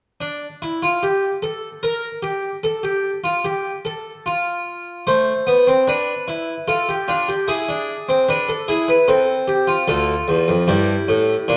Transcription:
harpsichord
0.21 D4
0.62 E4
0.83 F4
1.03 G4
1.43 A4
1.83 A#4
2.23 G4
2.64 A4
2.83 G4
3.24 F4
3.45 G4
3.85 A4
4.26 F4
5.07 A3 C5
5.47 B3
5.67 C4
5.88 D4 B4
6.28 E4
6.68 F4 A4
6.89 G4
7.08 D4 F4
7.28 G4
7.48 E4 G#4
7.69 D4
8.09 C4
8.29 D4 B4
8.49 A4
8.68 E4 G#4
8.88 B4
9.08 C4 A4
9.48 G4
9.67 F4
9.88 D2 F4 A4
10.28 E2
10.48 F2
10.68 G2 E4 G4
11.08 A2
11.48 A#2 D4

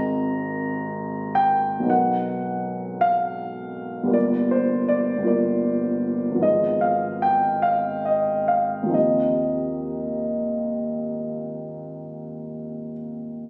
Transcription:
grand piano
Already playing: G#1 G#3 C4 D#4 A#4 A#5
1.35 G5
1.79 B1 F#3
1.84 B3 D#4
1.89 A#4 F#5
3.01 F5
4.03 G1 G3
4.08 A#3 F4
4.13 A#4 D5
4.51 C5
4.88 D5
5.17 G1 G3
5.22 A#3 F4
5.27 A#4 D5
6.31 G#1 F3
6.36 B3 D#4
6.42 G#4 D#5
6.81 F5
7.22 G5
7.62 F5
8.05 D#5
8.48 F5
8.83 D#2 F3
8.88 C4 D#4
8.93 G4 D#5

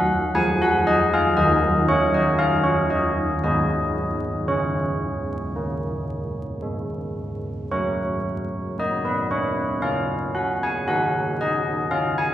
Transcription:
church bells
Already playing: F#3 A#4 F#5
0.35 F3 G#5
0.62 F#5
0.87 D#5
1.14 F5
1.37 D#3 A#4 D#5
1.88 C#5
2.14 D#5
2.39 D#4 F5
2.64 C#5
2.90 D#5
3.44 G#3 B4 D#5
4.48 C#4 G#4 C#5
5.56 A#3
6.63 G#3
7.71 F#3 A#4 C#5
8.79 A#3 D#5
9.05 B4
9.31 C#5
9.82 C#4 F5
10.35 F#5
10.63 G#5
10.88 D#4 A#4 F#5
11.41 D#5
11.91 C#4 F5
12.18 G#5

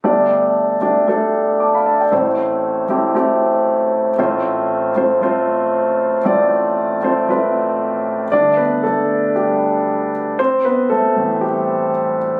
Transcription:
upright piano
0.04 G1 G2 A3 D4 G4 D5
0.81 A3 D4 G4 D5
1.08 A3 D4 G4 A4
1.60 A5 D6
1.75 F5 B5
1.86 E5 A5
2.01 D5 G5
2.12 A1 A2 A3 C4 E4 C5
2.88 A3 C4 E4 G4
3.15 A3 C4 E4 G4
4.18 A1 A2 A3 C4 F4 C5
4.96 A3 C4 F4 C5
5.21 A3 C4 F4 C5
6.25 A1 A2 A3 C4 F4 D5
7.03 A3 C4 F4 C5
7.29 A3 C4 F4 B4
8.32 G2 D3 A3 D4 D5
8.57 B3 B4
8.83 A3 A4
9.36 G3 G4
10.39 C4 C5
10.65 B3 B4
10.90 A3 A4
11.16 A2 E3 C4
11.41 G3 G4

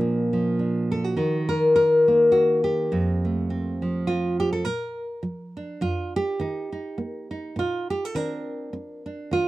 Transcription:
nylon-string guitar
Already playing: A#2 F3 D4
0.01 A#3
0.33 F3
0.59 D4
0.92 A4
1.04 F#4
1.17 D#3 D#4
1.49 A#4
1.76 A#4
2.08 A#3
2.32 F#4
2.64 G4
2.92 F2 C4
3.25 A3
3.50 C4
3.82 F3
4.07 C4 F4
4.40 G4
4.53 A4
4.65 A#2 A#4
5.23 F3
5.57 D4
5.81 F2 F4
6.16 G4
6.40 D#3 D#4
6.72 D#4
6.98 A#3
7.31 D#4
7.56 A#2 F4
7.90 G4
8.05 A4
8.15 D#3 C4 D4 A#4
8.73 C4
9.06 D4
9.31 D#3 F4

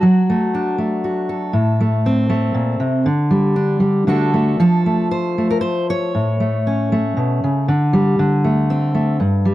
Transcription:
steel-string acoustic guitar
Already playing: F#4
0.03 F#3
0.30 A3
0.55 D4
0.78 A3
1.04 F#4
1.29 A4
1.53 A2
1.81 A3
2.06 C4
2.30 A3
2.54 A#2
2.80 C3
3.06 D3
3.31 G3
3.56 D4
3.80 G3
4.07 D3 A3 D4 F#4 A4
4.34 A3
4.60 F3 A4
4.86 A3
5.11 C5
5.38 A3
5.51 A#4
5.61 C5
5.90 C#5
6.15 A2
6.40 A3
6.67 C#4
6.92 A3
7.17 B2
7.44 C#3
7.68 D3
7.93 G3
8.19 D3
8.44 A3
8.70 C4
8.95 A3
9.20 G2
9.45 G3

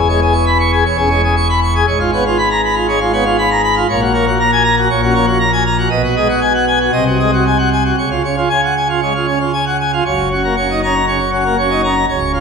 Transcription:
pipe organ
Already playing: E1 E2
0.08 G#3 C#5
0.22 G#4
0.33 C#6
0.47 B5
0.60 C#6
0.72 G#4
0.85 E1 E2 C#5
0.97 C#4 G#4
1.10 G#3 C#5
1.24 G#4
1.37 C#6
1.50 B5
1.63 C#6
1.75 G#4
1.87 G#1 G#2 C#5
2.00 F4
2.13 B3 C#5
2.27 F4
2.38 B5
2.51 A#5
2.65 B5
2.75 F4
2.88 G#3 C#5
3.00 F4
3.13 B3 C#5
3.25 F4
3.38 B5
3.51 A#5
3.64 B5
3.77 F4
3.90 A#1 A#2 C#5
4.01 F#4
4.14 A#3 C#5
4.27 F#4
4.40 A#5
4.53 G#5
4.64 A#5
4.77 F#4
4.90 A#1 A#2 C#5
5.03 C#4 F#4
5.14 A#3 C#5
5.27 F#4
5.40 A#5
5.53 G#5
5.66 A#5
5.78 F#4
5.90 B1 B2 D#5
6.04 F#4
6.16 G#3 D#5
6.29 F#4
6.41 G#5
6.55 F#5
6.67 G#5
6.80 F#4
6.92 C2 C3 D#5
7.07 F#4
7.19 G#3 D#5
7.33 F#4
7.47 G#5
7.58 F#5
7.73 G#5
7.85 F#4
7.98 C#2 C#3 C#5
8.11 F4
8.25 C#4 C#5
8.37 F4
8.50 G#5
8.64 F#5
8.77 G#5
8.89 F4
9.02 G#3 C#5
9.15 F4
9.27 C#4 C#5
9.40 F4
9.53 G#5
9.66 F#5
9.80 G#5
9.93 F4
10.05 F#1 F#2 C#5
10.31 C#4 F#4
10.44 A#3
10.56 C#4 C#5
10.71 D#4
10.83 C#4 A#5
11.08 C#3 C#5
11.32 C#4 F#4
11.46 A#3
11.58 C#4 C#5
11.71 D#4
11.83 C#4 A#5
12.09 C#1 C#2 C#5
12.34 F4

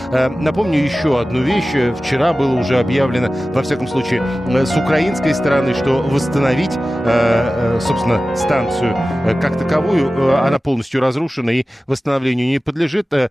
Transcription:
grand piano
Already playing: A#1 F2 F3 A#3 C#4 A#4 C5 F5 A#5 C6
0.15 A#3
0.36 F2
0.55 F3
0.64 C#5
0.76 F2
0.94 D#2 D#5
1.10 A#2
1.25 F#3
1.39 A#3
1.50 D#4 G#5
1.66 F#4
1.80 A#4
1.94 F#4
2.05 A#4 F#5
2.20 F#4
2.32 A#3 F5
2.47 F#3
2.57 F#2 D#5
2.72 D#3
2.86 F#3
2.99 A#3
3.13 D#4
3.26 F#4
3.40 D#4
3.52 A#3
3.66 D#4
3.80 F#4
3.91 A#3 A#4
4.07 F#3
4.18 B1 B4
4.33 F#2
4.46 F#3
4.60 B3
4.70 D#4 F5
4.86 F#4
4.99 D#4
5.12 B3
5.23 D#4 D#5
5.39 F#4
5.50 B3 C#5
5.66 F#3
5.75 D#2 B4
5.94 D#3
6.07 F#3
6.21 B3
6.32 D#4
6.45 F#4
6.58 D#4
6.71 B3
6.83 D#4
6.96 F#4
7.07 B3 C#5
7.22 F#3
7.32 D#2 D#5
7.48 A#2
7.61 F#3
7.73 A#3
7.85 C4 A#5
8.01 F#4
8.14 A#4
8.28 C5
8.40 A#4 G#5
8.57 F#4
8.68 A#3 F#5
8.84 F#3
8.95 F2 F5
9.11 C3
9.24 F3
9.38 A3
9.52 C4
9.65 F4
9.77 A4
9.90 F4
10.04 A4
10.17 F4
10.29 A3 C#5
10.44 F3

